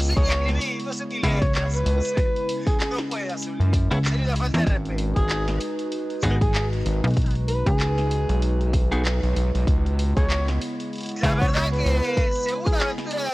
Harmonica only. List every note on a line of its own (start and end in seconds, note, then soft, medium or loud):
0.17 0.23 G#4 medium
0.17 0.44 C#5 medium
1.42 1.50 C#5 medium
1.55 1.66 C#5 medium
1.74 2.60 B4 loud
2.67 2.75 G#4 medium
2.80 2.91 G#4 medium
5.16 5.44 G#4 loud
6.42 6.50 G#4 medium
6.54 6.66 G#4 medium
7.48 7.63 B4 medium
7.67 8.53 G#4 loud
10.17 10.26 G#4 medium
10.17 10.45 C#5 medium
11.42 11.50 C#5 medium
11.54 11.66 C#5 medium
11.73 12.59 B4 loud
12.66 12.75 G#4 medium
12.79 12.91 G#4 medium